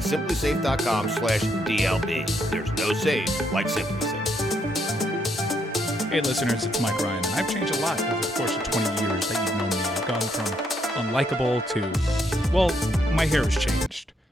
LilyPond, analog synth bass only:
\new Staff \with { instrumentName = "Analog synth bass" } { \clef bass \time 4/4 \key a \minor \tempo 4 = 121 r8 a,,16 a,,16 r16 a,,16 r16 a,16 r8 a,,16 a,,16 r8 a,,16 a,,16 | r8 a,,16 a,,16 r16 a,,16 r16 a,16 r8 g,,16 a,,16 r8 a,,16 a,,16 | r8 a,,16 a,,16 r16 a,,16 r16 a,16 r8 a,,16 a,,16 r8 a,,16 a,,16 | r8 a,,16 a,,16 r16 a,,16 r16 a,16 r8 a,,16 a,,16 r8 a,,16 a,,16 |
r8 a,,16 a,,16 r16 a,,16 r16 a,16 r8 a,,16 a,,16 r8 a,,16 a,,16 | r8 a,,16 a,,16 r16 a,,16 r16 a,16 r2 | r8 a,,16 a,,16 r16 a,,16 r16 a,16 r8 a,,16 a,,16 r8 a,,16 a,,16 | }